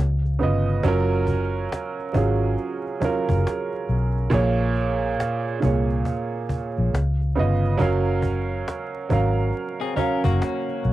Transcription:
Already playing: C#2
0.25 cajon slap
0.39 G1 C#3 B3 F4, cajon slap
0.43 D#5
0.69 cajon slap
0.83 F#1 F#3 C#4 F4, cajon bass
0.88 A#4
1.12 cajon slap
1.27 cajon bass
1.56 cajon slap
1.72 cajon slap
1.99 cajon slap
2.13 G#1 F#3 C#4 F4, cajon bass
2.17 G#4
2.43 cajon slap
2.58 cajon slap
2.86 cajon slap
3.00 F#3 C#4 F4, cajon bass
3.04 A#4
3.29 F#1, cajon bass
3.47 cajon slap
3.74 cajon slap
3.89 B1, cajon slap
4.17 cajon slap
4.30 A#1 A#2 A#3 G#4, cajon bass
4.34 C#5
4.60 cajon slap
4.75 cajon slap
5.04 cajon slap
5.20 cajon slap
5.47 cajon slap
5.60 C2 A#2 A#3 G#4, cajon bass
5.65 C#5
5.90 cajon slap
6.05 cajon bass
6.34 cajon slap
6.49 cajon bass
6.77 A#1, cajon slap
6.94 C#2, cajon slap
7.21 cajon slap
7.35 G1 C#3 B3 F4, cajon slap
7.39 D#5
7.65 cajon slap
7.78 F#1 F#3 C#4 A#4, cajon bass
7.82 F5
8.08 cajon slap
8.22 cajon bass
8.52 cajon slap
8.68 cajon slap
8.95 cajon slap
9.09 G#1 F#3 C#4 A#4 F5, cajon bass
9.38 cajon slap
9.53 cajon slap
9.81 C4 G#4, cajon slap
9.96 F#3 C#4 A#4 F5, cajon bass
10.24 F#1 A#3 F#4, cajon bass
10.42 cajon slap
10.69 cajon slap
10.84 B1, cajon slap

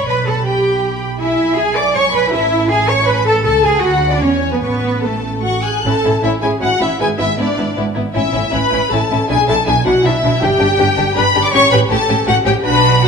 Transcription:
Already playing: B5
0.07 B1 B4 B5
0.26 A4 A5
0.45 G4 G5
1.20 E4 E5 G#5
1.58 G#4 G#5
1.76 D5 D6
1.95 C#5 C#6
2.13 B4 B5
2.32 A1 E4 E5 A5
2.70 G#4 G#5
2.89 C#5 C#6
3.08 B4 B5
3.26 A4 A5
3.45 C#2 A4 A5
3.64 G#4 G#5
3.83 D2 F#4 F#5 B5
4.11 D4 D5
4.21 E2 C#4 C#5 G#5
4.52 B3 B4
4.63 A1 B3 B4 C#6
5.03 A3 A4 A5
5.42 F#4 F#5 C#6
5.64 G#4 G#5 F#6
5.84 A1 A2 C#4 E4 A4 A5
6.04 A1 A2 C#4 E4
6.23 A1 A2 C#4 E4 E5
6.42 A1 A2 C#4 E4 G#4 G#5
6.61 A1 A2 C#4 E4 F#4 F#5
6.80 A1 A2 C#4 E4 E5
6.99 G#1 G#2 B3 E4 G#4 G#5
7.18 G#1 G#2 B3 E4 E5
7.37 G#1 G#2 B3 D4 E4 D5
7.57 G#1 G#2 B3 E4
7.77 G#1 G#2 B3 E4
7.96 G#1 G#2 B3 E4
8.15 A1 A2 C#4 E4 E5
8.33 A1 A2 C#4 E4
8.52 A1 A2 C#4 E4 B4 B5
8.72 A1 A2 C#4 E4
8.91 A1 A2 C#4 E4 A4 A5
9.11 A1 A2 C#4 E4
9.28 B1 B2 D4 E4 G#4 G#5
9.48 B1 B2 D4 E4 A4 A5
9.66 B1 B2 D4 E4 G#4 G#5
9.85 B1 B2 D4 E4 F#4 F#5
10.04 B1 B2 D4 E4 E5
10.22 B1 B2 D4 E4
10.41 G1 G2 D4 G4 G5
10.60 G1 G2 D4 G4
10.78 G1 G2 D4 G4
10.97 G1 G2 D4 G4
11.16 G1 G2 D4 G4 B4 B5
11.35 G1 G2 D4 G4
11.44 D5 D6
11.53 A1 A2 C#4 G4 C#5 C#6
11.71 A1 A2 C#4 G4 B4 B5
11.90 A1 A2 C#4 G4 A4 A5
12.09 A1 A2 C#4 G4
12.27 A1 A2 C#4 F#4 G4 F#5
12.45 A1 A2 C#4 G4 G5
12.64 B1 B2 D4 F#4 B4 B5
13.02 D4 F#4 F#5

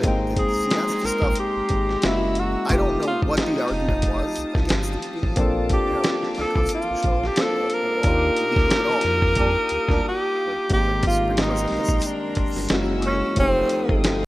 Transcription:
0.02 G#1 G#3 A#3 C4 G5 A#5 C6, kick, closed hi-hat
0.07 D#4 G5
0.36 G#4, kick, closed hi-hat
0.56 A#1
0.71 snare, closed hi-hat
0.90 snare
1.01 A#1, snare, open hi-hat
1.06 A#4
1.22 A#1, kick
1.35 closed hi-hat
1.40 G4
1.56 G#1
1.69 G#1, kick, closed hi-hat
1.89 snare
2.02 F#1 G#3 A#3 C#4 E4 F#5 E6, snare, closed hi-hat
2.07 F#4
2.35 closed hi-hat
2.39 F#4
2.69 F1 A3 C4 D#4 G4 F5 A5 D#6, kick, closed hi-hat
2.73 F4 G4
3.03 closed hi-hat
3.07 F4
3.22 A1, kick
3.37 D#4, snare, closed hi-hat
3.56 snare
3.68 F1, open hi-hat
3.89 kick
4.02 kick, closed hi-hat
4.36 C2, closed hi-hat
4.55 C2, kick, snare
4.69 G1, snare, closed hi-hat
5.02 closed hi-hat
5.23 A1, kick
5.36 A#1 A#3 C4 D4 D6, kick, closed hi-hat
5.40 F4 A4
5.69 G4, kick, closed hi-hat
5.91 C2
6.04 snare, closed hi-hat
6.23 snare
6.35 snare, open hi-hat
6.39 C2 A4
6.56 C2, kick
6.69 closed hi-hat
6.75 F4
6.90 A#1
7.03 A#1, kick, closed hi-hat
7.23 G4, snare
7.36 A#3 C4 D4 F4, snare, closed hi-hat
7.40 A4 C5
7.70 closed hi-hat
7.74 A#4
8.03 D#2 A#3 D4 D#4 G4 D6 D#6, kick, closed hi-hat
8.07 F4 G4
8.37 closed hi-hat
8.56 D2, kick, snare
8.70 snare, closed hi-hat
8.90 snare
9.01 F2, snare, closed hi-hat
9.22 kick
9.35 G3 A#3 D4, kick, closed hi-hat
9.69 D2, closed hi-hat
9.89 D2 G3 A#3 D4, kick, snare
10.08 G4
10.69 G#1 D#3 G3 G#3 A#3 C4 A#4 G5 A#5 C6, kick, closed hi-hat
10.73 G4
11.03 kick, closed hi-hat
11.07 F4
11.37 D#4, snare, closed hi-hat
11.56 snare
11.68 A#1, snare, open hi-hat
11.89 A#1, kick
12.02 closed hi-hat
12.06 D4
12.35 G1, kick, closed hi-hat
12.56 G1, snare
12.69 F#1 G#3 A#3 C#4 E4 F#5 G#5 E6, snare, closed hi-hat
12.73 F#4
13.02 C#4, closed hi-hat
13.35 F1 F3 A3 C4 D#4 A4 F5 G5 D#6, kick, closed hi-hat
13.39 C4 D#4 G4
13.69 closed hi-hat
13.89 G1, kick
14.04 snare, closed hi-hat

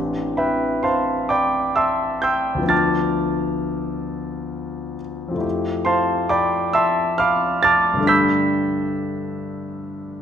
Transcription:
Already playing: A1 E3 C4 D4 G4
0.37 B4 E5 G5 B5
0.83 C5 F5 A5 C6
1.29 D5 G5 B5 D6
1.76 E5 A5 C6 E6
2.22 G5 C6 E6 G6
2.55 D2 F3
2.61 B3 D4
2.68 F4 A5 D6 F6 A6
5.29 F2 F3
5.34 A3 E4
5.41 G4
5.85 C5 F5 A5 C6
6.29 D5 G5 B5 D6
6.73 E5 A5 C6 E6
7.18 F5 B5 D6 F6
7.63 A5 D6 F6 A6
7.94 G2 D3
8.00 A3 D4
8.06 G4 B5 E6 G6 B6

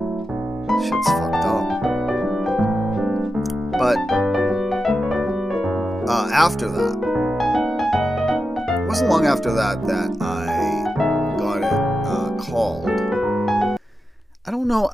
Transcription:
Already playing: F#3 A3 E4
0.29 B1
0.68 A3 B3 C4 D#4 B5
0.92 C6
1.06 E2 E3 D5 G5 B5
1.33 D5 F#5 A5
1.45 F#3 G3 D4 E4
1.70 G5
1.82 B1 B2 B4 D5 F#5
2.08 F#4 G4 D5
2.20 F#3 G3 D4 E4
2.46 B4 C5 G5
2.58 A1 A2
2.96 G3 A3 B3 C4 D4
3.34 D2
3.72 F#3 C4 D4 F#5
3.96 A5
4.09 G2 B3 B4 D5 G5
4.34 F#4 B4 D5
4.49 G3 B3 F#4
4.71 F#5
4.85 D2 B4 E5
5.03 C#5
5.11 F#4 B4 D5
5.26 G3 B3 F#4
5.50 E4 A#4 C#5
5.64 F#2
6.01 G#3 A#3 E4 F#4
6.39 C#2
6.76 G#3 A#3 E4 F#4 A#4
7.02 D#4 B4
7.15 B1
7.40 G#5
7.53 A#3 B3 C#4 D#4 F#5
7.79 G#5
7.92 F#1 D#5 F#5
8.17 D#5
8.28 A#3 B3 C#4 D#4 F#5
8.56 F#5
8.68 F2 A4 F5
8.93 A4 D#5
9.06 G3 A3 D4 D#4 F4
9.45 C2
9.82 G3 A3 D4 D#4 F4
10.20 E2
10.48 G#5
10.57 G#3 D#4 E4 F#4
10.85 F#5
10.96 B1 D#3 G#4
11.00 E5
11.34 G#3 D#4 E4 F#4
11.62 C#5 G5
11.71 A1 C#3
12.09 G3 A3 B3 C#4 F#4
12.48 E1
12.84 G3 A3 B3 C#4 F#4 A4
13.12 F#4 B4
13.23 G#2
13.48 G#5
13.61 G#3 B3 F#4 F#5

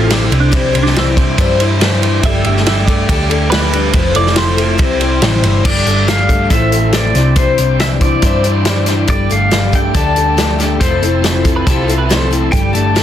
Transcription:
Already playing: A1 A2 C4 E4 A4 E5 F5 C6
0.00 F4
0.10 A3 C4 E4 G4 A4, snare, ride
0.26 E4
0.30 C2 C3 G3 D4 E4 C5 G5 D6, ride
0.40 D4
0.52 C3 E3 G3 D4 E4 C5, kick, ride
0.73 C2 G3 D4 E4 C5, ride
0.83 D4, snare
0.94 E3 G3 D4 E4 C5, snare, ride
0.98 E4
1.16 G3 D4 E4 C5, kick, ride
1.38 G2 C3 E3 G3 D4 E4 C5, kick, ride
1.60 G3 D4 E4 C5, ride
1.80 G3 D4 E4 C5, snare, ride
2.02 E3 G3 D4 E4 C5, ride
2.22 G1 G3 D4 G4 A4 D5 E5 G5 D6, kick, ride
2.26 A4
2.44 G1 A3 D4 G4 A4 E5, ride
2.57 snare
2.66 G3 D4 G4 A4 E5, snare, ride
2.87 A3 D4 G4 A4 D5, kick, ride
3.09 D2 G3 D4 G4 A4, kick, ride
3.30 D4 G4 A4, ride
3.50 G3 A3 D4 G4 B4, snare, ride
3.54 A4
3.72 G3 D4 G4 A4, ride
3.93 F1 F3 A3 C4 E4 A4 C5 F5 A5 E6, kick, ride
4.14 F1 A3 E4 A4 D5, ride
4.18 C4
4.27 snare
4.36 F3 A3 C4 E4 A4 C5, snare, ride
4.56 A3 C4 E4 A4, ride
4.78 C2 C3 E3 G3 C4 E4 C5 E5 G5, kick, ride
5.00 G3 C4 E4 C5, ride
5.22 A1 G3 C4 E4 C5, snare, ride
5.43 G1 E3 G3 C4 E4 C5, ride
5.65 G1 G3 D4 G4 A4 D5 G5 D6, kick, crash
5.86 G1 A3 D4 G4 A4, closed hi-hat
6.08 G3 D4 G4 A4 F5, snare, closed hi-hat
6.29 A3 D4 G4 A4, kick, closed hi-hat
6.50 A1 A2 F3 A3 C4 E4 F4 A4 E5 C6, kick, closed hi-hat
6.72 A3 C4 E4 A4, closed hi-hat
6.92 A3 C4 E4 A4 D5, snare, closed hi-hat
7.15 C2 C3 G3 D4 E4 C5 E5 G5 D6, snare, closed hi-hat
7.36 C3 E3 G3 D4 E4 C5, kick, closed hi-hat
7.58 C2 G3 D4 E4 C5, closed hi-hat
7.79 E3 G3 D4 E4 C5 E5, snare, closed hi-hat
8.01 G3 D4 E4 C5 D5, kick, closed hi-hat
8.22 G2 C3 E3 G3 D4 E4 C5, kick, closed hi-hat
8.44 G3 D4 E4 C5, closed hi-hat
8.65 G3 D4 E4 C5, snare, closed hi-hat
8.86 E3 G3 D4 E4 C5, snare, closed hi-hat
9.07 G1 G3 D4 G4 A4 D5, kick, closed hi-hat
9.29 G1 A3 D4 G4 A4 F5, closed hi-hat
9.51 G3 D4 G4 A4, snare, closed hi-hat
9.72 A3 D4 G4 A4 G5, kick, closed hi-hat
9.94 D2 G3 D4 G4 A4 A5, kick, closed hi-hat
10.16 D4 G4 A4, closed hi-hat
10.36 G3 A3 D4 G4 A4, snare, closed hi-hat
10.59 G3 D4 G4 A4, snare, closed hi-hat
10.80 F1 F3 A3 C4 E4 A4 C5 E5 A5 C6, kick, closed hi-hat
11.02 F1 C4 E4 A4, closed hi-hat
11.22 F3 A3 C4 E4 A4, snare, closed hi-hat
11.44 C4 E4 A4, kick, closed hi-hat
11.56 B4
11.67 C2 F3 A3 C4 E4 G4 A4, kick, closed hi-hat
11.84 F4
11.88 C4 E4 A4, closed hi-hat
11.98 B4
12.09 A3 C4 E4 A4 C5, snare, closed hi-hat
12.30 F3 C4 E4 A4, closed hi-hat
12.52 G1 G3 D4 G4 A4 D5 G5 D6, kick, closed hi-hat
12.73 G1 A3 D4 G4 A4 A5, closed hi-hat
12.95 G3 D4 G4 A4, snare, closed hi-hat

